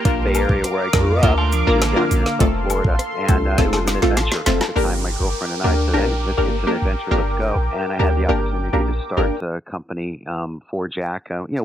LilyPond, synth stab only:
\new Staff \with { instrumentName = "Synth stab" } { \time 4/4 \key g \minor \tempo 4 = 102 <bes d' f' bes'>4. <bes d' f' bes'>8 <bes d' f' bes'>8. <bes d' f' bes'>16 r16 <bes d' f' bes'>16 r8 | <a c' f' a'>4. <a c' f' a'>8 <a c' f' a'>8. <a c' f' a'>16 r8 <a c' f' a'>16 r16 | <bes d' g' bes'>4. <bes d' g' bes'>8 <bes d' g' bes'>8. <bes d' g' bes'>16 r16 <bes d' g' bes'>16 r8 | <bes d' g' bes'>4. <bes d' g' bes'>8 <bes d' g' bes'>8. <bes d' g' bes'>16 r8 <bes d' g' bes'>16 r16 | }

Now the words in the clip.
Bay Area where I grew up to down here in South Florida. And uh, it was an adventure at the time. My girlfriend and I said, hey, it's an adventure, let's go. And I had the opportunity to start a company um, for Jack, uh, you know,